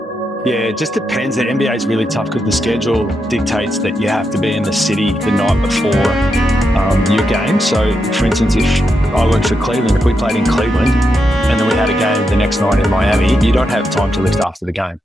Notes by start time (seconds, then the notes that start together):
Already playing: G#3 D#4 F#4 B4 C#5
0.12 cabasa
0.28 cabasa
0.40 cabasa
0.56 cabasa
0.68 cabasa
0.85 cabasa
0.96 C#4 B5, cabasa
1.12 G#3, cabasa
1.24 D#4, cabasa
1.40 A#3, cabasa
1.53 cabasa
1.69 cabasa
1.81 C#4, cabasa
1.98 cabasa
2.09 D#3, cabasa
2.26 cabasa
2.37 D#4, cabasa
2.53 B3, frame drum, cabasa
2.66 A#3, cabasa
2.83 cabasa
2.94 frame drum, cabasa
3.09 frame drum, cabasa
3.22 C#5, cabasa
3.38 G#3, frame drum, cabasa
3.50 D#4, cabasa
3.67 A#3, cabasa
3.80 cabasa
3.95 cabasa
4.07 C#4, cabasa
4.24 cabasa
4.36 D#3, cabasa
4.52 cabasa
4.64 G#3, cabasa
4.80 D#3, cabasa
4.92 G#3, cabasa
5.08 frame drum, cabasa
5.21 B3, cabasa
5.37 cabasa
5.48 F#1 A#3 F#4 C#5, kick, closed hi-hat, cabasa
5.65 G#3, cabasa
5.77 D#4, cabasa, claves
5.92 C#2 A#3 C#4, closed hi-hat, cabasa
6.05 kick, cross-stick, closed hi-hat, cabasa
6.21 F#1, cabasa
6.33 E1 B3 C#4, cabasa, claves
6.49 closed hi-hat, cabasa
6.61 D#3 A#3, kick, closed hi-hat, cabasa
6.78 cabasa
6.90 F#1 G#3 D#4, cabasa
7.06 A#3, closed hi-hat, cabasa
7.18 A#3, kick, cross-stick, closed hi-hat, cabasa
7.34 cabasa, claves
7.47 cabasa
7.62 closed hi-hat, cabasa
7.74 F#3 G#3 D#4 B5, kick, closed hi-hat, cabasa
7.91 G#3, cabasa
8.03 D#4, cabasa
8.19 G#1 A#3, closed hi-hat, cabasa
8.31 A#3, kick, cross-stick, closed hi-hat, cabasa
8.48 G#1, cabasa
8.60 F#1 C#4, cabasa, claves
8.76 closed hi-hat, cabasa
8.88 D#3 G#3, kick, closed hi-hat, cabasa
9.04 cross-stick, cabasa
9.16 D#1 D#4, cabasa
9.32 G#1 B3, closed hi-hat, cabasa
9.44 A#3, kick, cross-stick, closed hi-hat, cabasa
9.61 cabasa
9.74 cabasa
9.89 G#1, closed hi-hat, cabasa
10.01 C#2 G#4 C#5, kick, closed hi-hat, cabasa
10.17 G#3, cabasa
10.30 A#3 D#4, cabasa, claves
10.45 G#1 A#3, closed hi-hat, cabasa
10.58 B3, kick, cross-stick, closed hi-hat, cabasa
10.74 C#2, cabasa
10.86 B1 C#4, cabasa, claves
11.02 closed hi-hat, cabasa
11.14 D#3 C#4, kick, closed hi-hat, cabasa
11.31 cabasa
11.43 C#2 D#4, cabasa
11.59 B3, closed hi-hat, cabasa
11.71 B3 A#4, kick, cross-stick, closed hi-hat, cabasa
11.87 cabasa, claves
12.00 cabasa
12.15 closed hi-hat, cabasa
12.28 G#3, kick, closed hi-hat, cabasa
12.44 G#3, cabasa
12.56 D#4, cabasa
12.72 G#1 A#3, closed hi-hat, cabasa
12.84 kick, cross-stick, closed hi-hat, cabasa
13.00 C#2, cabasa
13.13 B1 C#4, cabasa, claves
13.29 closed hi-hat, cabasa
13.41 D#3, kick, closed hi-hat, cabasa
13.57 cross-stick, cabasa
13.69 G#3, cabasa
13.85 D#3, closed hi-hat, cabasa
13.97 G#3, kick, cross-stick, closed hi-hat, cabasa
14.14 cabasa
14.26 G#1, cabasa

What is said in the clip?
Yeah, it just depends. The NBA is really tough because the schedule dictates that you have to be in the city the night before um, your game. So, for instance, if I worked for Cleveland, if we played in Cleveland and then we had a game the next night in Miami, you don't have time to lift after the game.